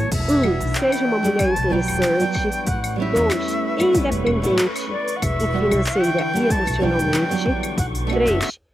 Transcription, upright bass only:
0.12 0.56 E1 medium
0.60 0.73 B1 medium
1.56 1.68 B1 medium
1.71 1.85 B1 medium
1.88 2.00 E1 medium
2.67 3.11 A1 loud
3.16 3.28 E2 loud
4.11 4.24 E1 medium
4.26 4.40 E1 medium
4.43 4.56 A1 medium
5.22 5.66 E1 loud
5.71 5.83 B1 loud
6.67 6.79 B1 medium
6.82 6.96 B1 loud
6.99 7.11 E1 medium
7.78 8.22 B1 loud
8.26 8.39 F#1 loud

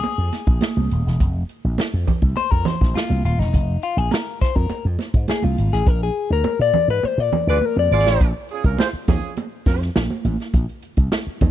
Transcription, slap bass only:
0.03 muted slap bass stroke soft
0.18 0.29 F2 medium
0.47 0.58 A#1 loud
0.77 0.88 C2 medium
0.92 1.02 D#1 medium
1.07 1.17 E1 medium
1.20 1.42 F1 loud
1.65 1.75 A#1 medium
1.94 2.04 F2 medium
2.22 2.33 C2 medium
2.37 muted slap bass stroke soft
2.52 2.63 F2 medium
2.81 2.92 A#1 medium
3.10 3.21 C2 medium
3.25 3.36 D#1 loud
3.39 3.50 E1 medium
3.54 3.76 F1 medium
3.97 4.08 A#1 medium
4.42 muted slap bass stroke medium
4.56 4.67 F2 medium
4.70 muted slap bass stroke soft
4.85 4.96 F2 loud
5.14 5.25 G#2 medium
5.44 5.55 C2 medium
5.58 5.69 G#1 loud
5.73 5.84 A1 loud
5.86 6.09 A#1 medium
6.30 6.42 D2 medium
6.59 6.71 A#2 loud
6.88 7.00 G#2 medium
7.04 muted slap bass stroke soft
7.18 7.29 A#2 medium
7.47 7.58 D2 medium
7.76 7.88 F2 medium
7.91 8.05 G#1 loud
8.05 8.17 A1 loud
8.21 8.31 A#1 loud
8.64 8.75 C2 medium
8.93 muted slap bass stroke soft
9.08 9.19 D#2 medium
9.66 9.88 F2 medium
9.96 10.06 A#1 loud
10.25 10.35 A1 medium
10.54 10.65 A#1 loud
10.97 11.08 C2 medium
11.27 muted slap bass stroke soft
11.42 11.51 D#2 loud

